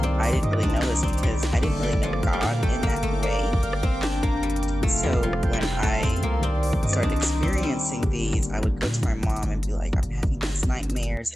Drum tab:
CC |------------------------------------------------------------------------------------------------|x-----------------------------------------------------------------------------------------------|------------------------------------------------------------------------------------------------|------------------------------------------------------------------------------------------------|
HH |x-----------o-----------x-----------x---x---x---x-----------x--x--x--x--x-----------x-----------|------------------------x-----------x-----------x-----------x-----------x---x---x---x-----------|x-----------------------x-----------x-----------x-----------x-----------x---x---x---x-----------|x-----------------------x-----------x-----------x-----------x-----------x---x---x---x-----------|
CP |------------------------------------------------x-----------------------------------------------|------------------------------------------------x-----------------------------------------------|------------------------------------------------x-----------------------------------------------|------------------------------------------------x-----------------------------------------------|
SD |------------------------------r-----------------o-----------------------------------o-----------|------------------------------r-----------------o-----------------------------------------------|------------------------------r-----------------o-----------------------------------------------|------------------------------r-----------------o-----------------------------------------------|
BD |------------------o-----------------o-----------------------o-----------o-----------------o-----|o-----------------o-----------------o-----------------------o-----------o-----------------------|------------------o-----------------o-----------------------o-----------------------------------|o-----------------o-----------------o-----------------------o-----------o-----------------------|

CC |------------------------------------------------------------------------------------------------|------------------------------------------------------------------------------------------------|------------------------------------------------------------------------------------------------|
HH |x-----------o-----------x-----------x---x---x---x-----------x--x--x--x--------------------------|x-----------------------x-----------x-----------x-----------x-----------x---x---x---x-----------|x-----------------------x-----------x-----------x-----------x-----------x---x---x---x-----------|
CP |------------------------------------------------x-----------------------------------------------|------------------------------------------------x-----------------------------------------------|------------------------------------------------x-----------------------------------------------|
SD |------------------------------r-----------------o-----------------------------------------------|------------------------------------------------o-----------------------------------------------|------------------------------------------------o-----------------------------------------------|
BD |------------------o-----------------o-----------------------o-----------------------------------|o-----------------o-----------------o-----------------------o-----------o-----------------------|------------------o-----------------o-----------------------o-----------------------------------|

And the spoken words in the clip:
I didn't really know this because I didn't really know God in that way. So when I started experiencing these, I would go to my mom and be like, I'm having these nightmares.